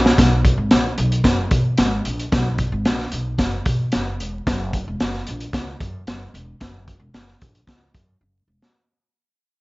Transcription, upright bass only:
0.00 0.11 A#1 loud
0.18 0.48 B1 loud
0.58 0.68 G#1 medium
0.72 0.91 A#1 medium
0.98 1.18 B1 loud
1.24 1.44 F#1 loud
1.51 1.71 B2 medium
1.79 1.98 G#1 loud
2.05 2.25 A#1 medium
2.32 2.62 B1 loud
2.72 2.82 G#1 medium
2.85 3.05 A#1 medium
3.13 3.33 B1 medium
3.38 3.58 F#1 medium
3.65 3.85 B2 medium
3.94 4.20 F#1 medium
4.20 4.40 E1 medium
4.47 4.76 F#1 loud
4.88 4.97 E1 medium
5.01 5.21 F#1 medium
5.29 5.48 A#1 medium
5.53 5.73 C#2 loud
5.80 6.00 F#2 medium
6.07 6.27 F#1 loud
6.34 6.54 E1 medium
6.60 6.90 F#1 loud
7.00 7.10 E1 medium
7.14 7.34 F#1 medium
7.41 7.61 A#1 medium
7.67 7.87 C#2 medium
7.94 8.14 F#2 medium
8.21 8.41 F#1 medium
8.48 8.58 E1 medium

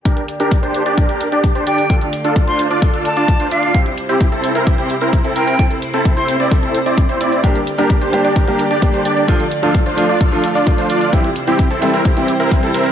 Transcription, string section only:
0.05 3.71 D3 medium
0.05 1.88 A#3 medium
0.05 1.88 G4 medium
0.05 1.88 D5 medium
1.90 3.73 A3 medium
1.90 3.73 F4 medium
1.90 3.73 D5 medium
3.74 5.57 C3 medium
3.74 5.57 G3 medium
3.74 7.40 E4 medium
3.74 5.57 C5 medium
5.59 7.42 C3 medium
5.59 7.42 A3 medium
5.59 7.42 C5 medium
7.44 11.09 D3 medium
7.44 9.26 A#3 medium
7.44 9.26 G4 medium
7.44 11.09 D5 medium
9.28 11.11 A3 medium
9.28 11.11 F4 medium
11.13 12.91 C3 medium
11.13 12.91 G3 medium
11.13 12.91 E4 medium
11.13 12.91 C5 medium

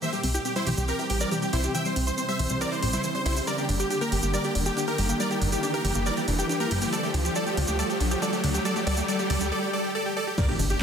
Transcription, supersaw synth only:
0.02 0.10 C5 medium
0.02 0.10 E5 loud
0.13 0.20 G4 medium
0.34 0.42 G4 medium
0.45 0.53 G4 medium
0.56 0.64 E4 medium
0.56 0.63 C5 medium
0.67 0.74 G4 medium
0.78 0.85 G4 medium
0.88 0.96 G4 medium
0.88 0.96 A#4 medium
0.99 1.07 G4 medium
1.10 1.17 G4 medium
1.21 1.28 A#4 medium
1.21 1.28 D5 medium
1.32 1.39 G4 medium
1.42 1.50 G4 medium
1.53 1.61 E4 medium
1.53 1.61 C5 medium
1.64 1.71 G4 medium
1.75 1.82 E5 medium
1.75 1.82 G5 loud
1.86 1.93 C5 medium
2.07 2.15 C5 medium
2.18 2.25 C5 medium
2.29 2.36 C5 medium
2.29 2.36 E5 medium
2.39 2.47 C5 medium
2.50 2.58 C5 medium
2.61 2.68 A#4 medium
2.61 2.68 D5 loud
2.72 2.79 C5 medium
2.83 2.90 C5 medium
2.93 3.01 E4 medium
2.93 3.01 C5 medium
3.04 3.12 C5 medium
3.15 3.22 C5 medium
3.26 3.33 E4 medium
3.26 3.33 C5 medium
3.37 3.44 C5 medium
3.47 3.55 A#4 medium
3.47 3.55 D5 medium
3.58 3.66 G4 medium
3.80 3.87 G4 medium
3.90 3.98 G4 medium
4.01 4.09 G4 medium
4.01 4.09 A#4 medium
4.12 4.20 G4 medium
4.23 4.30 G4 medium
4.34 4.41 A#4 medium
4.34 4.41 D5 medium
4.44 4.52 G4 medium
4.66 4.74 G4 medium
4.77 4.84 G4 medium
4.88 4.95 G4 medium
4.88 4.95 A#4 medium
4.98 5.06 G4 medium
5.09 5.17 G4 medium
5.20 5.28 A#4 medium
5.20 5.28 D5 medium
5.31 5.38 G4 medium
5.52 5.60 G4 medium
5.63 5.71 G4 medium
5.74 5.81 G4 medium
5.74 5.81 A#4 medium
5.85 5.92 G4 medium
5.96 6.03 G4 medium
6.06 6.14 A#4 medium
6.06 6.14 D5 medium
6.17 6.25 G4 medium
6.39 6.46 G4 medium
6.50 6.57 G4 medium
6.60 6.68 G4 medium
6.60 6.68 A#4 medium
6.71 6.79 G4 medium
6.82 6.89 G4 medium
6.93 7.00 A4 medium
6.93 7.00 D5 loud
7.03 7.11 G4 medium
7.25 7.33 G4 medium
7.36 7.43 A4 medium
7.36 7.43 D5 loud
7.47 7.54 G4 medium
7.68 7.76 G4 medium
7.79 7.86 A4 medium
7.79 7.86 D5 loud
7.90 7.97 G4 medium
8.11 8.19 G4 medium
8.22 8.30 A4 medium
8.22 8.30 D5 loud
8.33 8.40 G4 medium
8.54 8.62 G4 medium
8.65 8.73 A4 medium
8.65 8.73 D5 loud
8.76 8.84 G4 medium
8.87 8.94 A4 medium
8.87 8.94 D5 loud
8.98 9.05 G4 medium
9.09 9.16 A4 medium
9.09 9.16 D5 loud
9.19 9.27 G4 medium
9.30 9.38 A4 medium
9.30 9.38 D5 loud
9.41 9.48 G4 medium
9.52 9.59 A4 medium
9.52 9.59 D5 loud
9.62 9.70 G4 medium
9.73 9.81 A4 medium
9.73 9.81 D5 loud
9.84 9.92 G4 medium
9.95 10.02 A4 medium
9.95 10.02 D5 loud
10.06 10.13 G4 medium
10.17 10.24 A4 medium
10.17 10.24 D5 loud
10.27 10.35 G4 medium
10.38 10.46 A#4 medium
10.38 10.46 D5 loud
10.49 10.56 G4 medium
10.70 10.78 G4 medium

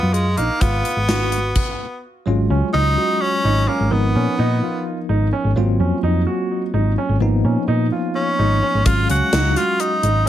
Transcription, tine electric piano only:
2.26 3.88 F#3 medium
2.26 3.88 G#3 medium
2.26 3.88 C#4 medium
2.26 3.89 F4 medium
3.90 5.53 F3 medium
3.90 5.53 B3 medium
3.90 5.54 D#4 medium
3.90 5.53 A#4 soft
5.56 7.18 F#3 medium
5.56 7.18 A#3 medium
5.56 7.18 C4 medium
5.56 7.19 F4 medium
7.20 8.82 F3 medium
7.20 8.82 A#3 medium
7.20 8.83 B3 medium
7.20 8.83 D#4 medium
8.85 10.28 F#3 medium
8.85 10.28 G#3 medium
8.85 10.28 C#4 medium
8.85 10.28 F5 medium

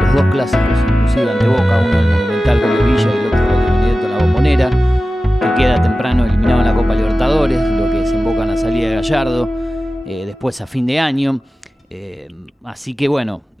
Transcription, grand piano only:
0.00 0.54 F#3 medium
0.00 0.53 A3 medium
0.00 0.54 C#4 medium
0.00 0.55 F#4 medium
0.53 1.64 A3 medium
0.53 1.64 B3 medium
0.53 1.65 C#4 medium
0.53 1.65 E4 medium
2.62 3.32 A3 medium
2.62 3.31 B3 medium
2.62 3.32 C#4 medium
2.62 2.69 D#4 medium
2.70 3.31 E4 medium
3.32 4.43 G#3 medium
3.32 4.44 B3 medium
3.32 4.44 E4 medium
3.32 4.44 F#4 medium
5.41 6.23 G#3 medium
5.41 6.23 B3 medium
5.41 6.24 E4 medium
5.41 6.24 F#4 medium
6.44 10.70 G#3 medium
6.44 10.71 B3 medium
6.44 10.71 E4 medium
6.49 10.72 F#4 medium

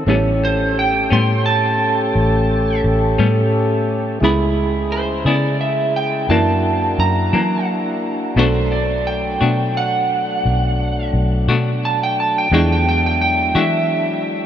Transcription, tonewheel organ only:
0.07 4.19 A3 medium
0.07 4.19 C#4 medium
0.07 4.19 G4 medium
0.07 4.18 A4 medium
4.20 6.27 C#3 medium
4.20 6.27 G#3 medium
4.20 6.27 E4 medium
4.20 6.27 G#4 medium
6.30 8.36 A#3 medium
6.30 8.36 D4 medium
6.30 8.36 E4 medium
6.30 8.36 F#4 medium
8.37 12.48 F#3 medium
8.37 12.49 A3 medium
8.37 12.48 D4 soft
12.51 12.87 F3 medium
12.51 12.86 F#3 medium
12.51 12.87 A3 medium
12.51 12.86 D4 medium
12.87 14.45 F#3 medium
12.87 14.45 G#3 medium
12.87 14.45 D4 medium
12.87 14.45 E4 medium

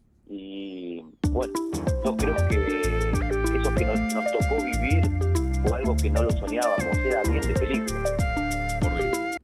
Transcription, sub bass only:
1.24 1.37 D2 medium
2.19 2.32 A1 medium
2.37 2.47 F2 loud
2.50 2.63 D2 medium
2.83 4.03 A1 medium
4.72 4.85 A1 medium
4.90 5.37 F2 medium
5.35 5.76 C2 medium
5.85 6.24 D2 medium
6.30 6.43 G1 medium
7.25 7.37 D2 medium
7.42 7.52 A#1 medium
7.56 7.69 G1 medium
7.88 9.08 D1 loud

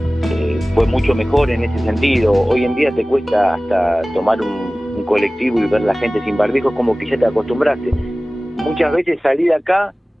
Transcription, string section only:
0.00 2.48 E3 medium
0.00 2.48 G3 medium
0.00 2.47 E4 medium
0.00 2.48 B4 medium
2.51 5.52 E2 medium
2.51 5.52 E3 medium
2.51 5.52 G4 medium
2.51 8.55 B4 medium
5.55 8.56 D#2 medium
5.55 8.56 D#3 medium
5.55 8.56 F#4 medium
8.59 8.97 D3 medium
8.59 8.97 G3 medium
8.59 8.97 B3 medium
8.59 8.97 F4 medium

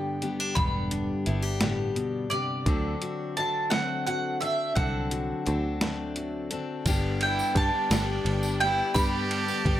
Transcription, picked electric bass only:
0.56 1.12 E1 medium
1.27 2.38 G1 medium
2.66 2.94 D2 medium
4.76 5.32 C2 medium
5.47 6.58 D2 medium
6.85 7.41 G1 medium
7.55 7.69 G2 medium
7.90 8.18 G1 medium
8.25 8.81 G1 medium
8.95 9.51 G2 medium
9.65 9.80 G1 medium

